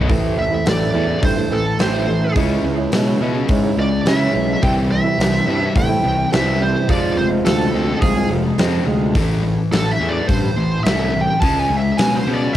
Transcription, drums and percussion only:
0, 0, Header, 1, 2, 480
1, 0, Start_track
1, 0, Key_signature, 0, "minor"
1, 0, Tempo, 566038
1, 83, Time_signature, 4, 2, 24, 8
1, 10659, End_track
2, 0, Start_track
2, 0, Title_t, "Drums"
2, 81, Note_on_c, 9, 36, 109
2, 84, Note_on_c, 9, 46, 50
2, 165, Note_off_c, 9, 36, 0
2, 169, Note_off_c, 9, 46, 0
2, 558, Note_on_c, 9, 46, 56
2, 568, Note_on_c, 9, 38, 107
2, 643, Note_off_c, 9, 46, 0
2, 652, Note_off_c, 9, 38, 0
2, 688, Note_on_c, 9, 38, 28
2, 773, Note_off_c, 9, 38, 0
2, 1042, Note_on_c, 9, 36, 115
2, 1042, Note_on_c, 9, 46, 60
2, 1126, Note_off_c, 9, 36, 0
2, 1127, Note_off_c, 9, 46, 0
2, 1518, Note_on_c, 9, 46, 56
2, 1528, Note_on_c, 9, 38, 102
2, 1603, Note_off_c, 9, 46, 0
2, 1612, Note_off_c, 9, 38, 0
2, 1999, Note_on_c, 9, 46, 52
2, 2001, Note_on_c, 9, 36, 112
2, 2084, Note_off_c, 9, 46, 0
2, 2085, Note_off_c, 9, 36, 0
2, 2475, Note_on_c, 9, 46, 57
2, 2484, Note_on_c, 9, 38, 93
2, 2560, Note_off_c, 9, 46, 0
2, 2569, Note_off_c, 9, 38, 0
2, 2955, Note_on_c, 9, 46, 57
2, 2960, Note_on_c, 9, 36, 108
2, 3040, Note_off_c, 9, 46, 0
2, 3045, Note_off_c, 9, 36, 0
2, 3440, Note_on_c, 9, 46, 49
2, 3450, Note_on_c, 9, 38, 101
2, 3525, Note_off_c, 9, 46, 0
2, 3534, Note_off_c, 9, 38, 0
2, 3925, Note_on_c, 9, 36, 108
2, 3927, Note_on_c, 9, 46, 49
2, 4009, Note_off_c, 9, 36, 0
2, 4012, Note_off_c, 9, 46, 0
2, 4411, Note_on_c, 9, 46, 52
2, 4421, Note_on_c, 9, 38, 100
2, 4496, Note_off_c, 9, 46, 0
2, 4506, Note_off_c, 9, 38, 0
2, 4536, Note_on_c, 9, 38, 32
2, 4621, Note_off_c, 9, 38, 0
2, 4883, Note_on_c, 9, 36, 113
2, 4884, Note_on_c, 9, 46, 57
2, 4967, Note_off_c, 9, 36, 0
2, 4969, Note_off_c, 9, 46, 0
2, 5366, Note_on_c, 9, 46, 54
2, 5375, Note_on_c, 9, 38, 100
2, 5451, Note_off_c, 9, 46, 0
2, 5460, Note_off_c, 9, 38, 0
2, 5842, Note_on_c, 9, 46, 59
2, 5843, Note_on_c, 9, 36, 105
2, 5927, Note_off_c, 9, 46, 0
2, 5928, Note_off_c, 9, 36, 0
2, 6323, Note_on_c, 9, 46, 58
2, 6332, Note_on_c, 9, 38, 103
2, 6407, Note_off_c, 9, 46, 0
2, 6417, Note_off_c, 9, 38, 0
2, 6800, Note_on_c, 9, 46, 59
2, 6801, Note_on_c, 9, 36, 108
2, 6885, Note_off_c, 9, 46, 0
2, 6886, Note_off_c, 9, 36, 0
2, 7278, Note_on_c, 9, 46, 47
2, 7287, Note_on_c, 9, 38, 97
2, 7363, Note_off_c, 9, 46, 0
2, 7372, Note_off_c, 9, 38, 0
2, 7761, Note_on_c, 9, 36, 106
2, 7761, Note_on_c, 9, 46, 56
2, 7845, Note_off_c, 9, 36, 0
2, 7845, Note_off_c, 9, 46, 0
2, 8246, Note_on_c, 9, 46, 49
2, 8255, Note_on_c, 9, 38, 101
2, 8331, Note_off_c, 9, 46, 0
2, 8340, Note_off_c, 9, 38, 0
2, 8724, Note_on_c, 9, 36, 105
2, 8725, Note_on_c, 9, 46, 58
2, 8809, Note_off_c, 9, 36, 0
2, 8810, Note_off_c, 9, 46, 0
2, 9204, Note_on_c, 9, 46, 51
2, 9214, Note_on_c, 9, 38, 104
2, 9289, Note_off_c, 9, 46, 0
2, 9298, Note_off_c, 9, 38, 0
2, 9681, Note_on_c, 9, 46, 61
2, 9682, Note_on_c, 9, 36, 110
2, 9765, Note_off_c, 9, 46, 0
2, 9767, Note_off_c, 9, 36, 0
2, 10159, Note_on_c, 9, 46, 59
2, 10168, Note_on_c, 9, 38, 110
2, 10244, Note_off_c, 9, 46, 0
2, 10253, Note_off_c, 9, 38, 0
2, 10659, End_track
0, 0, End_of_file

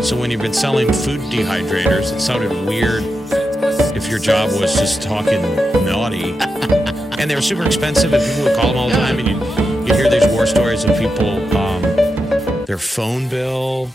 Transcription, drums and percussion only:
0, 0, Header, 1, 2, 480
1, 0, Start_track
1, 0, Tempo, 322061
1, 1310, Time_signature, 6, 3, 24, 8
1, 18873, End_track
2, 0, Start_track
2, 0, Title_t, "Frame drum"
2, 120, Note_on_c, 9, 64, 27
2, 269, Note_off_c, 9, 64, 0
2, 608, Note_on_c, 9, 64, 61
2, 757, Note_off_c, 9, 64, 0
2, 1088, Note_on_c, 9, 64, 25
2, 1237, Note_off_c, 9, 64, 0
2, 1321, Note_on_c, 9, 64, 79
2, 1470, Note_off_c, 9, 64, 0
2, 1568, Note_on_c, 9, 64, 25
2, 1717, Note_off_c, 9, 64, 0
2, 2050, Note_on_c, 9, 64, 61
2, 2199, Note_off_c, 9, 64, 0
2, 2520, Note_on_c, 9, 64, 23
2, 2669, Note_off_c, 9, 64, 0
2, 2773, Note_on_c, 9, 64, 82
2, 2922, Note_off_c, 9, 64, 0
2, 3010, Note_on_c, 9, 64, 25
2, 3159, Note_off_c, 9, 64, 0
2, 3491, Note_on_c, 9, 64, 60
2, 3640, Note_off_c, 9, 64, 0
2, 3977, Note_on_c, 9, 64, 23
2, 4126, Note_off_c, 9, 64, 0
2, 4207, Note_on_c, 9, 64, 66
2, 4356, Note_off_c, 9, 64, 0
2, 4471, Note_on_c, 9, 64, 22
2, 4620, Note_off_c, 9, 64, 0
2, 4935, Note_on_c, 9, 64, 63
2, 5084, Note_off_c, 9, 64, 0
2, 5184, Note_on_c, 9, 64, 26
2, 5333, Note_off_c, 9, 64, 0
2, 5652, Note_on_c, 9, 64, 87
2, 5802, Note_off_c, 9, 64, 0
2, 5895, Note_on_c, 9, 64, 26
2, 6044, Note_off_c, 9, 64, 0
2, 6379, Note_on_c, 9, 64, 65
2, 6528, Note_off_c, 9, 64, 0
2, 6847, Note_on_c, 9, 64, 22
2, 6996, Note_off_c, 9, 64, 0
2, 7077, Note_on_c, 9, 64, 76
2, 7226, Note_off_c, 9, 64, 0
2, 7331, Note_on_c, 9, 64, 22
2, 7480, Note_off_c, 9, 64, 0
2, 7827, Note_on_c, 9, 64, 52
2, 7976, Note_off_c, 9, 64, 0
2, 8305, Note_on_c, 9, 64, 20
2, 8454, Note_off_c, 9, 64, 0
2, 8555, Note_on_c, 9, 64, 68
2, 8704, Note_off_c, 9, 64, 0
2, 8795, Note_on_c, 9, 64, 21
2, 8944, Note_off_c, 9, 64, 0
2, 9256, Note_on_c, 9, 64, 49
2, 9405, Note_off_c, 9, 64, 0
2, 9752, Note_on_c, 9, 64, 22
2, 9901, Note_off_c, 9, 64, 0
2, 9976, Note_on_c, 9, 64, 70
2, 10125, Note_off_c, 9, 64, 0
2, 10693, Note_on_c, 9, 64, 60
2, 10842, Note_off_c, 9, 64, 0
2, 11172, Note_on_c, 9, 64, 24
2, 11321, Note_off_c, 9, 64, 0
2, 11411, Note_on_c, 9, 64, 81
2, 11560, Note_off_c, 9, 64, 0
2, 11647, Note_on_c, 9, 64, 25
2, 11796, Note_off_c, 9, 64, 0
2, 11881, Note_on_c, 9, 64, 89
2, 12030, Note_off_c, 9, 64, 0
2, 12132, Note_on_c, 9, 64, 26
2, 12281, Note_off_c, 9, 64, 0
2, 12854, Note_on_c, 9, 64, 87
2, 13003, Note_off_c, 9, 64, 0
2, 13091, Note_on_c, 9, 64, 28
2, 13240, Note_off_c, 9, 64, 0
2, 13315, Note_on_c, 9, 64, 93
2, 13464, Note_off_c, 9, 64, 0
2, 13562, Note_on_c, 9, 64, 26
2, 13711, Note_off_c, 9, 64, 0
2, 13803, Note_on_c, 9, 64, 91
2, 13952, Note_off_c, 9, 64, 0
2, 14284, Note_on_c, 9, 64, 90
2, 14433, Note_off_c, 9, 64, 0
2, 14516, Note_on_c, 9, 64, 28
2, 14665, Note_off_c, 9, 64, 0
2, 14753, Note_on_c, 9, 64, 94
2, 14903, Note_off_c, 9, 64, 0
2, 15009, Note_on_c, 9, 64, 28
2, 15158, Note_off_c, 9, 64, 0
2, 15256, Note_on_c, 9, 64, 83
2, 15405, Note_off_c, 9, 64, 0
2, 15734, Note_on_c, 9, 64, 80
2, 15883, Note_off_c, 9, 64, 0
2, 16207, Note_on_c, 9, 64, 87
2, 16356, Note_off_c, 9, 64, 0
2, 16453, Note_on_c, 9, 64, 25
2, 16602, Note_off_c, 9, 64, 0
2, 16695, Note_on_c, 9, 64, 80
2, 16844, Note_off_c, 9, 64, 0
2, 17172, Note_on_c, 9, 64, 76
2, 17321, Note_off_c, 9, 64, 0
2, 17401, Note_on_c, 9, 64, 23
2, 17551, Note_off_c, 9, 64, 0
2, 17635, Note_on_c, 9, 64, 79
2, 17784, Note_off_c, 9, 64, 0
2, 17888, Note_on_c, 9, 64, 22
2, 18037, Note_off_c, 9, 64, 0
2, 18139, Note_on_c, 9, 64, 69
2, 18288, Note_off_c, 9, 64, 0
2, 18604, Note_on_c, 9, 64, 66
2, 18753, Note_off_c, 9, 64, 0
2, 18873, End_track
0, 0, End_of_file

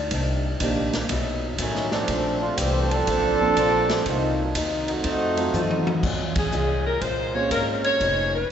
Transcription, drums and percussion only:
0, 0, Header, 1, 2, 480
1, 0, Start_track
1, 0, Tempo, 493421
1, 112, Time_signature, 4, 2, 24, 8
1, 8284, End_track
2, 0, Start_track
2, 0, Title_t, "Drums"
2, 105, Note_on_c, 9, 51, 63
2, 111, Note_on_c, 9, 36, 24
2, 202, Note_off_c, 9, 51, 0
2, 208, Note_off_c, 9, 36, 0
2, 584, Note_on_c, 9, 44, 54
2, 584, Note_on_c, 9, 51, 72
2, 589, Note_on_c, 9, 36, 24
2, 681, Note_off_c, 9, 44, 0
2, 681, Note_off_c, 9, 51, 0
2, 687, Note_off_c, 9, 36, 0
2, 908, Note_on_c, 9, 51, 46
2, 910, Note_on_c, 9, 38, 50
2, 1005, Note_off_c, 9, 51, 0
2, 1007, Note_off_c, 9, 38, 0
2, 1061, Note_on_c, 9, 51, 64
2, 1068, Note_on_c, 9, 36, 23
2, 1158, Note_off_c, 9, 51, 0
2, 1166, Note_off_c, 9, 36, 0
2, 1541, Note_on_c, 9, 44, 58
2, 1541, Note_on_c, 9, 51, 70
2, 1548, Note_on_c, 9, 36, 25
2, 1638, Note_off_c, 9, 44, 0
2, 1638, Note_off_c, 9, 51, 0
2, 1645, Note_off_c, 9, 36, 0
2, 1709, Note_on_c, 9, 38, 29
2, 1806, Note_off_c, 9, 38, 0
2, 1862, Note_on_c, 9, 38, 44
2, 1960, Note_off_c, 9, 38, 0
2, 2021, Note_on_c, 9, 51, 60
2, 2027, Note_on_c, 9, 36, 22
2, 2119, Note_off_c, 9, 51, 0
2, 2124, Note_off_c, 9, 36, 0
2, 2505, Note_on_c, 9, 44, 69
2, 2505, Note_on_c, 9, 51, 73
2, 2508, Note_on_c, 9, 36, 23
2, 2603, Note_off_c, 9, 44, 0
2, 2603, Note_off_c, 9, 51, 0
2, 2605, Note_off_c, 9, 36, 0
2, 2833, Note_on_c, 9, 51, 48
2, 2930, Note_off_c, 9, 51, 0
2, 2988, Note_on_c, 9, 51, 65
2, 2989, Note_on_c, 9, 36, 22
2, 3085, Note_off_c, 9, 51, 0
2, 3086, Note_off_c, 9, 36, 0
2, 3469, Note_on_c, 9, 36, 23
2, 3469, Note_on_c, 9, 44, 57
2, 3469, Note_on_c, 9, 51, 75
2, 3566, Note_off_c, 9, 44, 0
2, 3566, Note_off_c, 9, 51, 0
2, 3567, Note_off_c, 9, 36, 0
2, 3788, Note_on_c, 9, 51, 46
2, 3790, Note_on_c, 9, 38, 60
2, 3885, Note_off_c, 9, 51, 0
2, 3887, Note_off_c, 9, 38, 0
2, 3946, Note_on_c, 9, 51, 59
2, 3948, Note_on_c, 9, 36, 18
2, 4043, Note_off_c, 9, 51, 0
2, 4045, Note_off_c, 9, 36, 0
2, 4425, Note_on_c, 9, 44, 59
2, 4425, Note_on_c, 9, 51, 72
2, 4429, Note_on_c, 9, 36, 19
2, 4523, Note_off_c, 9, 44, 0
2, 4523, Note_off_c, 9, 51, 0
2, 4526, Note_off_c, 9, 36, 0
2, 4747, Note_on_c, 9, 51, 47
2, 4844, Note_off_c, 9, 51, 0
2, 4901, Note_on_c, 9, 51, 64
2, 4908, Note_on_c, 9, 36, 23
2, 4998, Note_off_c, 9, 51, 0
2, 5005, Note_off_c, 9, 36, 0
2, 5226, Note_on_c, 9, 51, 49
2, 5324, Note_off_c, 9, 51, 0
2, 5385, Note_on_c, 9, 44, 55
2, 5387, Note_on_c, 9, 48, 48
2, 5483, Note_off_c, 9, 44, 0
2, 5485, Note_off_c, 9, 48, 0
2, 5551, Note_on_c, 9, 48, 62
2, 5648, Note_off_c, 9, 48, 0
2, 5709, Note_on_c, 9, 48, 80
2, 5806, Note_off_c, 9, 48, 0
2, 5867, Note_on_c, 9, 36, 63
2, 5869, Note_on_c, 9, 49, 60
2, 5965, Note_off_c, 9, 36, 0
2, 5967, Note_off_c, 9, 49, 0
2, 6183, Note_on_c, 9, 51, 65
2, 6187, Note_on_c, 9, 36, 70
2, 6280, Note_off_c, 9, 51, 0
2, 6284, Note_off_c, 9, 36, 0
2, 6341, Note_on_c, 9, 44, 53
2, 6438, Note_off_c, 9, 44, 0
2, 6824, Note_on_c, 9, 51, 49
2, 6825, Note_on_c, 9, 36, 22
2, 6921, Note_off_c, 9, 51, 0
2, 6922, Note_off_c, 9, 36, 0
2, 7305, Note_on_c, 9, 36, 17
2, 7305, Note_on_c, 9, 44, 49
2, 7305, Note_on_c, 9, 51, 62
2, 7402, Note_off_c, 9, 44, 0
2, 7402, Note_off_c, 9, 51, 0
2, 7403, Note_off_c, 9, 36, 0
2, 7630, Note_on_c, 9, 51, 40
2, 7727, Note_off_c, 9, 51, 0
2, 7787, Note_on_c, 9, 36, 22
2, 7788, Note_on_c, 9, 51, 51
2, 7884, Note_off_c, 9, 36, 0
2, 7885, Note_off_c, 9, 51, 0
2, 8284, End_track
0, 0, End_of_file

